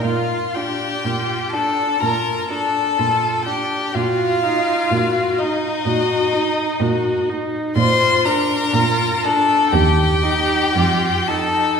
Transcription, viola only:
\new Staff \with { instrumentName = "Viola" } { \time 4/4 \key bes \major \tempo 4 = 62 f'8 d'8 f'8 d'8 f'8 d'8 f'8 d'8 | ges'8 ees'8 ges'8 ees'8 ges'8 ees'8 ges'8 ees'8 | f'8 d'8 f'8 d'8 g'8 ees'8 f'8 ees'8 | }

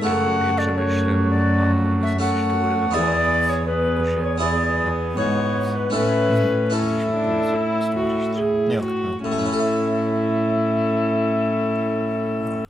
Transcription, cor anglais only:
\new Staff \with { instrumentName = "Cor anglais" } { \time 4/4 \key a \major \tempo 4 = 76 fis'4 fis'2 fis'4 | gis'4 gis'4 gis'4 fis'4 | e'8 r8 e'2~ e'8 r8 | e'1 | }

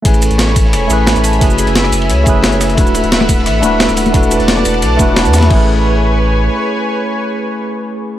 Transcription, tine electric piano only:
\new Staff \with { instrumentName = "Tine electric piano" } { \time 4/4 \key a \major \tempo 4 = 176 <a cis' e' b' gis''>2~ <a cis' e' b' gis''>8 <a cis' e' gis' b'>4. | <a cis' e' gis' b'>2~ <a cis' e' gis' b'>8 <a cis' e' gis' b'>4. | <a d' e' fis' b'>2~ <a d' e' fis' b'>8 <a d' e' fis' b'>4. | <a d' e' fis' b'>2~ <a d' e' fis' b'>8 <a d' e' fis' b'>4. |
<a cis' e' gis' b'>1~ | <a cis' e' gis' b'>1 | }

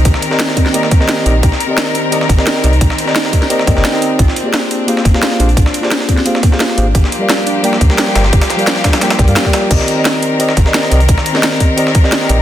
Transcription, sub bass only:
\new Staff \with { instrumentName = "Sub bass" } { \clef bass \time 4/4 \key c \minor \tempo 4 = 174 c,16 r2. r16 bes,,8 | c,16 r2 r16 g,,16 r8. c,8 | c,16 r2 r16 ees,16 g,,16 r4 | bes,,16 r2 r16 f,,16 r8. bes,,8 |
bes,,16 r2. r16 aes,,8 | g,,16 r2 r16 d,16 r8. g,,8 | g,,16 r2 r16 bes,,16 g,16 r4 | c,16 r2 r16 g,,16 r8. c,8 |
c,16 r2. r16 bes,,8 | }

